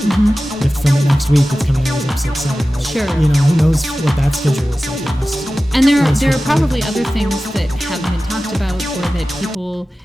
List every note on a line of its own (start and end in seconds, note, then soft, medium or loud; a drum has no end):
0.01 0.13 D3 loud
0.01 closed hi-hat soft
0.01 shaker soft
0.12 0.19 D4 medium
0.12 kick loud
0.12 clap loud
0.12 closed hi-hat medium
0.12 ride medium
0.12 shaker soft
0.26 0.32 D2 medium
0.26 closed hi-hat soft
0.26 shaker soft
0.37 0.48 D4 medium
0.37 open hi-hat loud
0.37 ride medium
0.37 shaker medium
0.50 0.63 A3 medium
0.50 closed hi-hat soft
0.50 shaker soft
0.61 0.66 C3 medium
0.61 kick loud
0.61 snare soft
0.61 closed hi-hat medium
0.61 ride medium
0.61 shaker soft
0.75 0.81 D3 medium
0.75 closed hi-hat soft
0.75 shaker soft
0.86 1.02 D4 loud
0.86 open hi-hat loud
0.86 ride medium
0.86 shaker medium
1.00 1.13 D3 loud
1.00 closed hi-hat soft
1.00 shaker soft
1.11 1.19 D4 medium
1.11 kick loud
1.11 clap loud
1.11 closed hi-hat medium
1.11 ride medium
1.11 shaker soft
1.25 1.31 D2 medium
1.25 closed hi-hat soft
1.25 shaker soft
1.36 1.47 D3 medium
1.36 open hi-hat loud
1.36 ride medium
1.36 shaker medium
1.50 1.62 A3 medium
1.50 closed hi-hat soft
1.50 shaker soft
1.61 1.65 F3 medium
1.61 kick loud
1.61 closed hi-hat medium
1.61 ride medium
1.61 shaker soft
1.74 1.81 D3 medium
1.74 closed hi-hat soft
1.74 shaker soft
1.85 2.01 D4 loud
1.85 open hi-hat loud
1.85 ride medium
1.85 shaker medium
1.99 2.12 D3 loud
1.99 closed hi-hat soft
1.99 shaker soft
2.10 2.18 D4 medium
2.10 kick loud
2.10 clap loud
2.10 closed hi-hat medium
2.10 ride medium
2.10 shaker soft
2.24 2.33 D4 loud
2.24 closed hi-hat soft
2.24 shaker soft
2.35 2.46 D3 medium
2.35 open hi-hat loud
2.35 ride medium
2.35 shaker medium
2.49 2.61 A3 medium
2.49 closed hi-hat soft
2.49 shaker soft
2.60 2.64 F3 medium
2.60 kick loud
2.60 snare soft
2.60 closed hi-hat medium
2.60 ride medium
2.60 shaker soft
2.74 2.80 D3 medium
2.74 closed hi-hat soft
2.74 shaker soft
2.85 2.96 D3 medium
2.85 open hi-hat loud
2.85 ride medium
2.85 shaker medium
2.99 3.08 D2 medium
2.99 closed hi-hat soft
2.99 shaker soft
3.09 3.14 D3 medium
3.09 kick loud
3.09 clap loud
3.09 closed hi-hat medium
3.09 ride medium
3.09 shaker soft
3.23 3.27 D3 medium
3.23 closed hi-hat soft
3.23 shaker soft
3.34 3.50 D3 loud
3.34 open hi-hat loud
3.34 ride medium
3.34 shaker medium
3.48 3.57 D#3 loud
3.48 closed hi-hat soft
3.48 shaker soft
3.59 3.70 D3 medium
3.59 kick loud
3.59 closed hi-hat medium
3.59 ride medium
3.59 shaker soft
3.73 3.79 C3 medium
3.73 closed hi-hat soft
3.73 shaker soft
3.84 3.99 D4 loud
3.84 open hi-hat loud
3.84 ride medium
3.84 shaker medium
3.98 4.10 D3 loud
3.98 closed hi-hat soft
3.98 shaker soft
4.09 4.16 D4 medium
4.09 kick loud
4.09 clap loud
4.09 closed hi-hat medium
4.09 ride medium
4.09 shaker soft
4.22 4.28 D2 medium
4.22 closed hi-hat soft
4.22 shaker soft
4.33 4.45 D4 medium
4.33 open hi-hat loud
4.33 ride medium
4.33 shaker medium
4.47 4.60 A3 medium
4.47 4.54 G4 medium
4.47 closed hi-hat soft
4.47 shaker soft
4.58 4.63 C3 medium
4.58 4.67 G4 medium
4.58 kick loud
4.58 snare soft
4.58 closed hi-hat medium
4.58 ride medium
4.58 shaker soft
4.72 4.78 D3 medium
4.72 closed hi-hat soft
4.72 shaker soft
4.83 4.98 D4 loud
4.83 open hi-hat loud
4.83 ride medium
4.83 shaker medium
4.97 5.09 D3 loud
4.97 closed hi-hat soft
4.97 shaker soft
5.08 5.15 D4 medium
5.08 kick loud
5.08 clap loud
5.08 closed hi-hat medium
5.08 ride medium
5.08 shaker soft
5.21 5.28 D2 medium
5.21 5.29 G4 medium
5.21 closed hi-hat soft
5.21 shaker soft
5.32 5.44 D3 medium
5.32 5.41 G4 medium
5.32 open hi-hat loud
5.32 ride medium
5.32 shaker medium
5.46 5.59 A3 medium
5.46 closed hi-hat soft
5.46 shaker soft
5.57 5.62 F3 medium
5.57 kick loud
5.57 closed hi-hat medium
5.57 ride medium
5.57 shaker soft
5.71 5.77 D3 medium
5.71 closed hi-hat soft
5.71 shaker soft
5.82 5.97 D4 loud
5.82 open hi-hat loud
5.82 ride medium
5.82 shaker medium
5.96 6.08 D3 loud
5.96 closed hi-hat soft
5.96 shaker soft
6.07 6.14 D4 medium
6.07 kick loud
6.07 clap loud
6.07 closed hi-hat medium
6.07 ride medium
6.07 shaker soft
6.21 6.30 D4 loud
6.21 closed hi-hat soft
6.21 shaker soft
6.32 6.43 D3 medium
6.32 open hi-hat loud
6.32 ride medium
6.32 shaker medium
6.45 6.58 A3 medium
6.45 closed hi-hat soft
6.45 shaker soft
6.56 6.61 F3 medium
6.56 kick loud
6.56 snare soft
6.56 closed hi-hat medium
6.56 ride medium
6.56 shaker soft
6.70 6.76 D3 medium
6.70 closed hi-hat soft
6.70 shaker soft
6.81 6.97 A3 medium
6.81 open hi-hat loud
6.81 ride medium
6.81 shaker medium
6.95 7.04 D3 loud
6.95 7.17 G4 loud
6.95 closed hi-hat soft
6.95 shaker soft
7.06 7.14 A3 medium
7.06 kick loud
7.06 clap loud
7.06 closed hi-hat loud
7.06 ride medium
7.06 shaker soft
7.20 7.29 A3 loud
7.20 7.27 A4 medium
7.20 closed hi-hat soft
7.20 shaker soft
7.31 7.38 D4 medium
7.31 7.40 A4 medium
7.31 open hi-hat loud
7.31 ride medium
7.31 shaker medium
7.45 7.51 A3 medium
7.45 closed hi-hat soft
7.45 shaker soft
7.56 7.67 D3 medium
7.56 kick loud
7.56 closed hi-hat loud
7.56 ride medium
7.56 shaker soft
7.70 7.76 C3 medium
7.70 closed hi-hat soft
7.70 shaker soft
7.80 7.96 D4 loud
7.80 open hi-hat loud
7.80 ride medium
7.80 shaker medium
7.94 8.07 D3 loud
7.94 closed hi-hat soft
7.94 shaker soft
8.05 8.13 D4 medium
8.05 kick loud
8.05 clap loud
8.05 closed hi-hat loud
8.05 ride medium
8.05 shaker medium
8.19 8.25 D2 medium
8.19 closed hi-hat soft
8.19 shaker soft
8.30 8.41 D4 medium
8.30 open hi-hat loud
8.30 ride medium
8.30 shaker medium
8.44 8.56 A3 medium
8.44 closed hi-hat soft
8.44 shaker soft
8.55 8.59 C3 medium
8.55 kick loud
8.55 snare soft
8.55 closed hi-hat medium
8.55 ride medium
8.55 shaker soft
8.69 8.75 D3 medium
8.69 closed hi-hat soft
8.69 shaker soft
8.80 8.95 D4 loud
8.80 open hi-hat loud
8.80 ride medium
8.80 shaker medium
8.94 9.06 D3 loud
8.94 closed hi-hat soft
8.94 shaker soft
9.04 9.12 D4 medium
9.04 kick loud
9.04 clap loud
9.04 closed hi-hat loud
9.04 ride medium
9.04 shaker soft
9.18 9.24 D2 medium
9.18 closed hi-hat soft
9.18 shaker soft
9.29 9.41 D3 medium
9.29 open hi-hat loud
9.29 ride medium
9.29 shaker medium
9.43 9.55 A3 medium
9.43 closed hi-hat soft
9.43 shaker soft